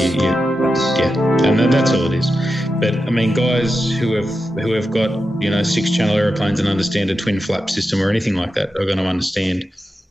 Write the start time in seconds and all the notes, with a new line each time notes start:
Already playing: C3 E3 G3 E4
0.16 C4 E4 G4 C5
0.58 C4 E4 G4 C5
1.15 C4 E4 G4 A4
1.59 C4 E4 G4 C5
1.73 A3
4.30 D3 F3 A3 E4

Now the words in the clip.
you, you, yeah, and that's all it is. But I mean, guys who have who have got you know six channel aeroplanes and understand a twin flap system or anything like that are going to understand